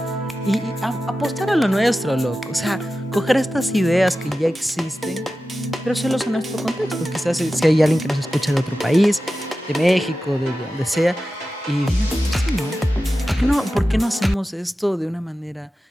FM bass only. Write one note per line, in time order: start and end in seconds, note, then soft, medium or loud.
4.32 4.43 A1 medium
4.46 4.91 A1 medium
6.11 6.32 A1 medium
6.58 6.80 A1 loud
6.82 6.90 A1 medium
6.91 7.27 C2 medium
7.29 7.50 A1 loud
7.53 7.84 A1 medium
7.86 8.08 A1 medium
8.10 8.21 A1 loud
8.23 8.69 A1 loud
9.89 9.99 A1 medium
11.88 12.10 A1 medium
12.11 12.46 C2 loud
12.96 13.28 A1 loud
13.43 13.51 B1 loud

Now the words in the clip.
y, y a, apostar a lo nuestro, loco. O sea, coger estas ideas que ya existen pero solo en nuestro contexto. Quizás si hay alguien que nos escucha de otro país, de México, de, de donde sea, y diga, no, pero sí, no. ¿Por qué no, por qué no hacemos esto de una manera